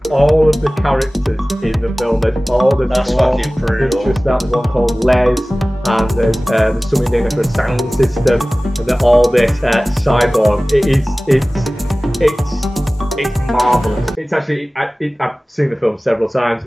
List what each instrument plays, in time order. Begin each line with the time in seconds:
0.05 synth stab D4 F4 G4 A#4, closed hi-hat
0.18 fm bass G1, synth pluck D3
0.29 kick
0.42 fm bass G1, synth pluck G3, synth stab D4 F4 G4 A#4
0.53 fm bass G1, synth pluck A#3, closed hi-hat
0.67 high woodblock, low woodblock
0.77 synth pluck G3, kick
0.91 fm bass G1
1.02 closed hi-hat
1.15 fm bass G1, closed hi-hat
1.26 synth pluck D3, kick
1.39 fm bass G1, low woodblock
1.50 synth pluck G3, closed hi-hat
1.63 fm bass D1, synth pluck A#3
1.74 kick
1.87 synth pluck G3
1.98 closed hi-hat, high woodblock
2.12 fm bass G1
2.22 kick
2.36 fm bass G1, synth pluck D3, synth stab D4 F4 G4 A#4
2.47 fm bass G1, closed hi-hat
2.60 synth pluck G3, low woodblock
2.71 synth pluck A#3, kick
2.84 fm bass G1
2.95 synth pluck G3, closed hi-hat
3.08 fm bass G1, closed hi-hat
3.19 kick
3.33 fm bass G1, high woodblock
3.43 synth pluck D3, closed hi-hat
3.57 fm bass D1
3.68 synth pluck G3, kick
3.81 synth pluck A#3
3.92 synth stab D4 F4 G4 A#4, closed hi-hat
4.05 fm bass G1, synth pluck G3
4.16 kick
4.29 fm bass G1, synth stab D4 F4 G4 A#4
4.40 fm bass G1, closed hi-hat
4.54 synth pluck D3, low woodblock
4.64 kick, high woodblock
4.78 fm bass G1, synth pluck G3
4.89 synth pluck A#3, closed hi-hat
5.02 fm bass G1, closed hi-hat
5.13 synth pluck G3, kick
5.26 fm bass G1, low woodblock
5.37 synth stab D4 F4 G4 A#4, closed hi-hat
5.50 fm bass D1, synth pluck G3
5.61 synth pluck G3, kick
5.85 synth pluck G3, closed hi-hat
5.99 fm bass G1, synth pluck G3, closed hi-hat, high woodblock
6.10 synth pluck G3, kick, shaker
6.23 fm bass G1, synth pluck D3, synth stab D4 F4 G4 A#4, mid tom
6.34 fm bass G1, closed hi-hat
6.47 synth pluck G3, low woodblock, shaker
6.58 kick, shaker
6.71 fm bass G1
6.82 closed hi-hat
6.95 fm bass G1, synth pluck D3, closed hi-hat, shaker
7.06 kick, high woodblock, shaker
7.20 fm bass G1, synth pluck G3
7.30 synth pluck D3, closed hi-hat
7.44 fm bass D1, mid tom, shaker
7.55 synth pluck G3, kick, shaker
7.68 mid tom
7.79 synth stab D4 F4 G4 A#4, closed hi-hat
7.92 fm bass G1, shaker
8.03 synth pluck D3, kick, shaker
8.16 fm bass G1, synth stab D4 F4 G4 A#4, mid tom
8.27 fm bass G1, synth pluck G3, closed hi-hat
8.41 synth pluck D3, high woodblock, low woodblock, shaker
8.51 kick, shaker
8.65 fm bass G1, synth pluck G3
8.76 closed hi-hat
8.89 fm bass G1, closed hi-hat, shaker
9.00 kick, shaker
9.13 fm bass G1, synth pluck D3, low woodblock
9.24 closed hi-hat
9.37 fm bass D1, synth pluck G3, shaker
9.48 synth pluck D3, kick, shaker
9.72 synth pluck G3, closed hi-hat, high woodblock
9.86 fm bass G1, shaker
9.97 kick, shaker
10.10 fm bass G1, synth stab D4 F4 G4 A#4, mid tom
10.21 fm bass G1, synth pluck D3, closed hi-hat
10.34 low woodblock, shaker
10.45 synth pluck G3, kick, shaker
10.58 fm bass G1, synth pluck D3
10.69 closed hi-hat
10.83 fm bass G1, synth pluck G3, closed hi-hat, shaker
10.93 kick, shaker
11.07 fm bass G1, high woodblock
11.18 closed hi-hat
11.31 fm bass D1, synth pluck D3, mid tom, shaker
11.42 kick, shaker
11.55 synth pluck G3, mid tom
11.66 synth pluck D3, synth stab D4 F4 G4 A#4, closed hi-hat
11.79 fm bass G1, shaker
11.90 synth pluck G3, kick, shaker
12.04 fm bass G1, synth stab D4 F4 G4 A#4, mid tom
12.14 fm bass G1, closed hi-hat
12.28 low woodblock, shaker
12.39 synth pluck D3, kick, high woodblock, shaker
12.52 fm bass G1
12.63 synth pluck G3, closed hi-hat
12.76 fm bass G1, synth pluck D3, closed hi-hat, shaker
12.87 kick, shaker
13.00 fm bass G1, synth pluck G3, low woodblock
13.11 synth stab D4 F4 G4 A#4, closed hi-hat
13.25 fm bass D1, synth pluck G4, shaker
13.35 kick, shaker
13.49 synth pluck A#3
13.60 closed hi-hat, zap
13.73 fm bass G1, synth pluck F3, mid tom, high woodblock, shaker
13.84 synth pluck D3, kick, cross-stick, shaker
13.97 fm bass G1, synth stab D4 F4 G4 A#4, mid tom
14.08 fm bass G1, synth pluck G3, cross-stick, closed hi-hat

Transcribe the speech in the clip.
All of the characters in the film. There's all there's That's fucking brutal. than just that. There's one called Les, and there's uh, there's something named after a sound system, and they're all this uh, cyborg. It is it's it's it's marvelous. It's actually I, it, I've seen the film several times.